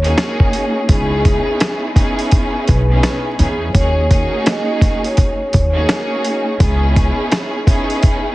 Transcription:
Already playing: D#2 C#5
0.02 A#3 C#4 D#4 F#4 G#4, closed hi-hat
0.18 snare, closed hi-hat
0.40 kick
0.53 closed hi-hat
0.87 C#2 B3 C#4 D#4 E4 G#4, kick, closed hi-hat
1.25 kick, closed hi-hat
1.60 snare, closed hi-hat
1.94 B3 C#4 D#4 E4 G#4, kick, closed hi-hat
2.19 closed hi-hat
2.31 kick, closed hi-hat
2.67 B1 B4, kick, closed hi-hat
2.90 B3 C#4 D#4 E4 G#4
3.03 snare, closed hi-hat
3.38 E2 B3 C#4 D#4 E4 G#4, closed hi-hat
3.73 D#2 A#3 C#4 D#4 F#4 G#4 C#5, kick, closed hi-hat
4.08 A#3 C#4 D#4 F#4 G#4 C#5, kick, closed hi-hat
4.46 snare, closed hi-hat
4.81 kick, snare, closed hi-hat
5.04 C#5, closed hi-hat
5.17 kick, closed hi-hat
5.52 D#2 C#5, kick, closed hi-hat
5.73 A#3 C#4 D#4 F#4 G#4
5.89 snare, closed hi-hat
6.25 closed hi-hat
6.58 C#2 B3 C#4 D#4 E4 G#4, kick, closed hi-hat
6.96 kick, closed hi-hat
7.32 snare, closed hi-hat
7.65 B3 C#4 D#4 E4 G#4, kick, closed hi-hat
7.90 closed hi-hat
8.03 kick, closed hi-hat

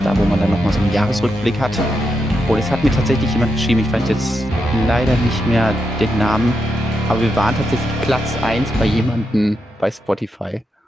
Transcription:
Already playing: G1 G2
0.16 F1 F2, kick, open hi-hat
0.69 G#1 G#2, kick, open hi-hat
1.22 open hi-hat
1.76 D1 D2, snare, open hi-hat
2.30 F1 F2, kick, open hi-hat
2.85 D1 D2, kick, open hi-hat
3.40 open hi-hat
3.93 C2 C3
3.98 snare
4.49 D1 D2, mid tom
4.80 floor tom
5.05 D1 D2 A2 D3, kick, crash
5.64 crash
5.78 ride
5.92 crash
6.06 ride
6.21 crash
6.35 ride
6.48 crash
6.62 ride
6.77 crash
6.92 ride
7.05 crash
7.19 ride
7.34 crash
7.49 ride
7.62 crash
7.76 ride
7.91 crash
8.05 ride
8.18 crash
8.74 kick, crash

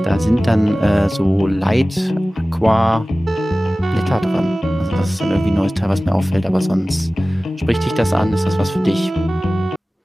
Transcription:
0.10 E2 D#3 B3
0.38 F#2 E3 A3
0.68 D#3 C#4
0.84 E2 C#3
1.12 C#3
1.25 F#2
1.40 D#3
1.52 F#2
1.68 C#3
1.81 C#3
1.96 F#3
2.10 D#3
2.37 E2, muted clean electric guitar stroke
2.66 F#2 C#3
2.93 D#3
3.09 E2 C#3
3.27 A4
3.37 D#3
3.51 F#2
3.66 muted clean electric guitar stroke
3.79 F#2 F#4
3.95 E3
4.07 C#3
4.22 F#3 E4
4.35 E3
4.62 E2 D#3 C#4
4.91 F#2 E3 B3
5.20 D#3 E4
5.35 E2 C#3
5.64 C#3
5.76 F#2
5.93 D#3
6.06 F#2
6.20 C#3
6.33 C#3
6.49 F#3
6.61 D#3
6.89 E2 C#3
7.18 F#2 C#3
7.45 D#3
7.61 E2 C#3
7.74 A4
7.90 D#3
8.03 F#2
8.18 E3
8.31 F#2 A4
8.47 E3
8.60 C#3
8.75 F#3
8.85 E3 E4
9.16 E2 D#3
9.28 F#4
9.44 F#2 E3
9.72 D#3

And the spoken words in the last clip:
da sind dann äh, so Light Aqua Blätter dran. Also das ist dann irgendwie ein neues Teil, was mir auffällt, aber sonst spricht dich das an? Ist das was für dich?